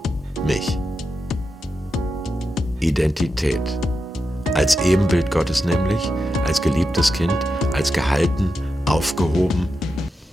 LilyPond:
<<
  \new Staff \with { instrumentName = "Upright piano" } { \time 4/4 \key fis \major \tempo 4 = 95 r1 | r2. <dis' dis''>8 <cis' cis''>8~ | <cis' cis''>4 <cis' cis''>4 <cis' cis''>4 <b b'>8 <cis' cis''>8~ | <cis' cis''>2. r4 | }
  \new Staff \with { instrumentName = "Upright piano" } { \time 4/4 \key fis \major r8 <fis ais cis'>8 r2 <fis ais cis'>8 r8 | r4. <fis b dis'>4. r4 | r4. <gis b dis'>4. r4 | <gis cis' eis'>8 r4. <gis cis' eis'>8 r4. | }
  \new Staff \with { instrumentName = "Analog synth bass" } { \clef bass \time 4/4 \key fis \major fis,,4 fis,,8 fis,,8. r16 fis,,8 fis,,8 ais,,8 | b,,4 b,,8 b,,8. r16 b,,8 b,,8 ais,,8 | b,,4 b,,8 b,,8. r16 b,,8 b,,8 bis,,8 | cis,4 cis,8 cis,8. r16 cis,8 cis,8 bis,,8 | }
  \new DrumStaff \with { instrumentName = "Drums" } \drummode { \time 4/4 <hh bd>8 hh8 <hh bd>8 hh8 <hh bd>8 hh8 <hh bd>8 hh16 hh16 | <hh bd>8 hh8 <hh bd>8 hh8 <hh bd>8 hh8 <hh bd>8 hh16 hh16 | <hh bd>8 hh8 <hh bd>8 hh8 <hh bd>8 hh8 <hh bd>8 hh16 hh16 | <hh bd>8 hh8 <hh bd>8 hh8 <hh bd sn>8 <hh sn>16 sn16 <hh bd sn>8 <hh sn>16 sn16 | }
>>